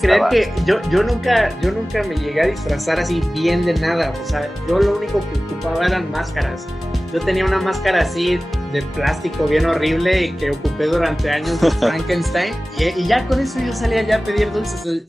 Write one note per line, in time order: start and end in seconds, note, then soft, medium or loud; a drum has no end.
0.00 0.16 F2 medium
0.00 10.62 C3 medium
0.00 2.13 F3 medium
0.00 6.38 G#3 medium
0.00 2.13 F4 medium
0.00 4.25 G#4 medium
0.00 0.79 G#4 loud
0.00 kick loud
0.04 0.41 G#3 medium
0.04 0.41 C4 medium
0.04 0.41 F4 medium
0.04 0.41 C5 medium
0.04 closed hi-hat medium
0.31 0.42 F1 medium
0.31 closed hi-hat medium
0.44 0.56 F1 medium
0.44 0.81 G#3 medium
0.44 0.81 C4 medium
0.44 0.81 F4 medium
0.44 0.81 D#5 medium
0.44 closed hi-hat medium
0.57 0.69 F2 medium
0.57 kick loud
0.57 snare loud
0.57 closed hi-hat medium
0.71 closed hi-hat medium
0.83 1.07 F1 medium
0.83 1.02 G#3 medium
0.83 1.02 C4 medium
0.83 1.02 F4 medium
0.83 1.11 G#4 medium
0.83 1.02 C5 medium
0.83 closed hi-hat medium
0.97 closed hi-hat medium
1.09 1.33 F2 medium
1.09 1.85 F4 medium
1.09 kick loud
1.09 closed hi-hat medium
1.24 1.60 G#3 medium
1.24 1.60 C4 medium
1.24 1.60 F4 medium
1.24 1.60 C5 loud
1.24 closed hi-hat medium
1.37 1.49 F1 medium
1.37 closed hi-hat medium
1.50 closed hi-hat medium
1.63 1.87 F2 medium
1.63 2.14 G#3 medium
1.63 2.14 C4 medium
1.63 2.13 F4 medium
1.63 2.14 C5 medium
1.63 kick loud
1.63 snare loud
1.63 closed hi-hat medium
1.90 2.02 F1 medium
1.90 closed hi-hat medium
2.03 closed hi-hat medium
2.15 2.53 G#2 medium
2.15 2.28 G#2 loud
2.15 6.38 D#3 medium
2.15 2.53 G#3 medium
2.15 2.53 C4 medium
2.15 2.98 D#4 medium
2.15 2.53 D#4 medium
2.15 6.38 D#4 medium
2.15 2.53 C5 medium
2.15 kick loud
2.15 closed hi-hat medium
2.43 2.55 G#1 medium
2.43 closed hi-hat medium
2.56 2.68 G#1 medium
2.56 2.93 G#2 medium
2.56 2.93 G#3 medium
2.56 2.93 C4 medium
2.56 2.93 D#4 medium
2.56 2.93 D#5 loud
2.56 closed hi-hat medium
2.69 2.81 G#2 loud
2.69 kick loud
2.69 snare loud
2.69 closed hi-hat medium
2.83 closed hi-hat medium
2.95 3.19 G#1 medium
2.95 3.15 G#2 medium
2.95 3.15 G#3 medium
2.95 3.15 C4 medium
2.95 3.15 D#4 medium
2.95 3.20 G#4 medium
2.95 3.15 C5 medium
2.95 closed hi-hat medium
3.10 closed hi-hat medium
3.21 3.34 G#2 loud
3.21 3.46 G#4 loud
3.21 kick loud
3.21 closed hi-hat medium
3.36 3.73 G#2 loud
3.36 3.73 G#3 medium
3.36 3.73 C4 medium
3.36 3.73 D#4 medium
3.36 3.73 C5 loud
3.36 closed hi-hat medium
3.48 3.61 G#1 medium
3.48 4.17 G#4 loud
3.48 closed hi-hat medium
3.63 closed hi-hat medium
3.76 4.26 G#2 medium
3.76 3.88 G#2 medium
3.76 4.26 G#3 medium
3.76 4.26 C4 medium
3.76 4.26 D#4 medium
3.76 4.26 C5 medium
3.76 kick loud
3.76 snare loud
3.76 closed hi-hat medium
4.03 4.14 G#1 medium
4.03 closed hi-hat medium
4.14 4.83 C5 loud
4.14 closed hi-hat medium
4.29 4.66 G#2 medium
4.29 4.41 G#2 medium
4.29 4.66 G#3 medium
4.29 4.66 C4 medium
4.29 4.66 D#4 medium
4.29 6.39 A#4 medium
4.29 4.66 C5 medium
4.29 kick loud
4.29 closed hi-hat medium
4.42 closed hi-hat medium
4.56 4.67 G#1 medium
4.56 closed hi-hat medium
4.69 4.80 G#1 medium
4.69 5.06 G#2 medium
4.69 5.06 G#3 medium
4.69 5.06 C4 medium
4.69 5.06 D#4 medium
4.69 5.06 D#5 loud
4.69 closed hi-hat medium
4.81 4.94 G#2 medium
4.81 5.09 A#4 loud
4.81 kick loud
4.81 snare loud
4.81 closed hi-hat medium
4.95 closed hi-hat soft
5.07 5.32 G#1 medium
5.07 5.27 G#2 medium
5.07 5.27 G#3 medium
5.07 5.27 C4 medium
5.07 5.27 D#4 medium
5.07 6.10 G#4 loud
5.07 5.27 C5 medium
5.07 closed hi-hat medium
5.21 closed hi-hat medium
5.35 5.58 G#2 medium
5.35 kick loud
5.35 closed hi-hat medium
5.49 5.72 G#2 medium
5.49 5.72 G#3 medium
5.49 5.72 C4 medium
5.49 5.72 D#4 medium
5.49 5.72 C5 loud
5.49 closed hi-hat medium
5.62 5.73 G#1 medium
5.62 closed hi-hat medium
5.75 5.98 G#2 medium
5.75 5.98 G#3 medium
5.75 5.98 C4 medium
5.75 5.98 D#4 medium
5.75 5.98 C5 medium
5.75 closed hi-hat medium
5.88 6.11 G#2 medium
5.88 kick loud
5.88 snare loud
5.88 closed hi-hat medium
6.02 6.38 G#2 medium
6.02 6.38 G#3 medium
6.02 6.38 C4 medium
6.02 6.38 D#4 medium
6.02 6.38 C5 medium
6.15 6.38 G#1 medium
6.15 closed hi-hat medium
6.29 closed hi-hat medium
6.40 6.53 F2 medium
6.40 10.62 F3 medium
6.40 6.78 G#3 medium
6.40 12.75 G#3 medium
6.40 6.78 C4 medium
6.40 7.23 F4 medium
6.40 6.78 F4 medium
6.40 10.62 F4 medium
6.40 8.52 G#4 medium
6.40 6.78 C5 medium
6.40 kick loud
6.40 closed hi-hat medium
6.68 6.80 F1 medium
6.68 closed hi-hat medium
6.81 6.93 F1 medium
6.81 7.18 G#3 medium
6.81 7.18 C4 medium
6.81 7.18 F4 medium
6.81 7.18 D#5 loud
6.81 closed hi-hat medium
6.94 7.06 F2 loud
6.94 kick loud
6.94 snare loud
6.94 closed hi-hat medium
7.08 closed hi-hat medium
7.20 7.44 F1 medium
7.20 7.39 G#3 medium
7.20 7.39 C4 medium
7.20 7.39 F4 medium
7.20 7.45 G#4 medium
7.20 7.39 C5 medium
7.20 closed hi-hat medium
7.34 closed hi-hat medium
7.46 7.59 F2 medium
7.46 7.71 G#4 loud
7.46 kick loud
7.46 closed hi-hat medium
7.61 7.98 G#3 medium
7.61 7.98 C4 medium
7.61 7.98 F4 medium
7.61 7.98 C5 loud
7.61 closed hi-hat medium
7.73 7.86 F1 loud
7.73 8.01 G#4 loud
7.73 closed hi-hat medium
7.87 closed hi-hat medium
8.00 8.12 F2 medium
8.00 8.51 G#3 medium
8.00 8.51 C4 medium
8.00 8.51 F4 medium
8.00 8.28 C5 loud
8.00 8.51 C5 medium
8.00 kick loud
8.00 snare loud
8.00 closed hi-hat medium
8.26 8.39 F1 medium
8.26 8.54 A#4 loud
8.26 closed hi-hat medium
8.41 closed hi-hat medium
8.53 8.65 F2 loud
8.53 8.91 G#3 medium
8.53 8.91 C4 medium
8.53 8.91 F4 medium
8.53 9.31 G#4 loud
8.53 10.64 A#4 medium
8.53 8.91 C5 medium
8.53 kick loud
8.53 closed hi-hat medium
8.80 8.92 F1 medium
8.80 closed hi-hat medium
8.94 9.05 F1 medium
8.94 9.30 G#3 medium
8.94 9.30 C4 medium
8.94 9.30 F4 medium
8.94 9.30 D#5 loud
8.94 closed hi-hat medium
9.07 9.19 F2 loud
9.07 kick loud
9.07 snare loud
9.07 closed hi-hat medium
9.20 closed hi-hat medium
9.32 9.57 F1 medium
9.32 9.52 G#3 medium
9.32 9.52 C4 medium
9.32 9.52 F4 medium
9.32 9.58 G#4 medium
9.32 9.52 C5 medium
9.32 closed hi-hat medium
9.47 closed hi-hat medium
9.59 9.83 F2 medium
9.59 10.35 F4 medium
9.59 kick loud
9.59 closed hi-hat loud
9.73 10.10 G#3 medium
9.73 10.10 C4 medium
9.73 10.10 F4 medium
9.73 10.10 C5 loud
9.73 closed hi-hat medium
9.86 9.98 F1 medium
9.86 closed hi-hat medium
10.00 closed hi-hat medium
10.13 10.36 F2 medium
10.13 10.63 G#3 medium
10.13 10.63 C4 medium
10.13 10.63 F4 medium
10.13 10.63 C5 medium
10.13 kick loud
10.13 snare loud
10.13 closed hi-hat medium
10.39 10.51 F1 medium
10.39 closed hi-hat medium
10.53 closed hi-hat medium
10.65 10.77 G#2 loud
10.65 11.03 G#2 medium
10.65 12.77 C3 medium
10.65 12.77 D#3 medium
10.65 11.03 G#3 medium
10.65 11.03 C4 medium
10.65 11.48 D#4 loud
10.65 11.03 D#4 medium
10.65 14.85 D#4 medium
10.65 12.77 G#4 medium
10.65 11.03 C5 medium
10.65 kick loud
10.65 closed hi-hat loud
10.93 11.04 G#1 medium
10.93 closed hi-hat medium
11.06 11.18 G#1 medium
11.06 11.43 G#2 medium
11.06 11.43 G#3 medium
11.06 11.43 C4 medium
11.06 11.43 D#4 medium
11.06 11.43 D#5 loud
11.06 closed hi-hat medium
11.19 11.31 G#2 loud
11.19 kick loud
11.19 snare loud
11.19 closed hi-hat medium
11.33 closed hi-hat medium
11.44 11.69 G#1 loud
11.44 11.64 G#2 medium
11.44 11.64 G#3 medium
11.44 11.64 C4 medium
11.44 11.64 D#4 medium
11.44 11.69 G#4 medium
11.44 11.64 C5 medium
11.44 closed hi-hat medium
11.59 closed hi-hat medium
11.71 11.84 G#2 loud
11.71 11.96 G#4 loud
11.71 kick loud
11.71 closed hi-hat medium
11.86 12.22 G#2 loud
11.86 12.22 G#3 medium
11.86 12.22 C4 medium
11.86 12.22 D#4 medium
11.86 12.22 C5 loud
11.86 closed hi-hat medium
11.97 12.11 G#1 loud
11.97 12.26 G#4 loud
11.97 closed hi-hat loud
12.12 closed hi-hat medium
12.24 12.76 G#2 medium
12.24 12.37 G#2 medium
12.24 12.76 G#3 medium
12.24 12.75 C4 medium
12.24 12.75 D#4 medium
12.24 12.52 C5 loud
12.24 12.76 C5 medium
12.24 kick loud
12.24 snare loud
12.24 closed hi-hat medium
12.51 12.64 G#1 medium
12.51 12.57 G#4 loud
12.51 closed hi-hat medium
12.65 closed hi-hat medium
12.77 12.91 D#2 loud
12.77 14.85 F3 medium
12.77 13.15 G3 medium
12.77 14.85 G3 medium
12.77 14.85 A#3 medium
12.77 13.15 D#4 medium
12.77 13.55 F4 loud
12.77 13.15 F4 medium
12.77 14.85 G4 medium
12.77 13.15 A#4 medium
12.77 kick loud
12.77 closed hi-hat medium
12.91 closed hi-hat medium
13.05 13.17 A#1 medium
13.05 closed hi-hat loud
13.18 13.30 A#1 medium
13.18 13.55 G3 medium
13.18 13.55 D#4 medium
13.18 13.55 F4 medium
13.18 13.55 C5 loud
13.18 closed hi-hat medium
13.32 13.43 D#2 medium
13.32 kick loud
13.32 snare loud
13.32 closed hi-hat medium
13.45 closed hi-hat soft
13.57 13.81 A#1 medium
13.57 13.77 G3 medium
13.57 13.77 D#4 medium
13.57 13.82 F4 medium
13.57 13.77 F4 medium
13.57 13.77 A#4 medium
13.57 closed hi-hat medium
13.72 closed hi-hat medium
13.83 14.08 D#2 medium
13.83 14.60 G4 medium
13.83 kick loud
13.83 closed hi-hat medium
13.97 14.22 G3 loud
13.97 14.22 D#4 medium
13.97 14.22 F4 medium
13.97 14.22 A#4 loud
13.97 closed hi-hat medium
14.11 14.23 A#1 medium
14.11 closed hi-hat loud
14.25 14.48 G3 medium
14.25 14.48 D#4 medium
14.25 14.48 F4 medium
14.25 14.48 A#4 medium
14.25 closed hi-hat medium
14.37 14.61 D#2 medium
14.37 14.62 F4 loud
14.37 kick loud
14.37 snare loud
14.37 closed hi-hat medium
14.51 14.85 G3 medium
14.51 14.85 D#4 medium
14.51 14.85 F4 medium
14.51 14.85 A#4 loud
14.63 14.76 A#1 medium
14.63 14.85 F4 loud
14.63 closed hi-hat medium
14.77 closed hi-hat medium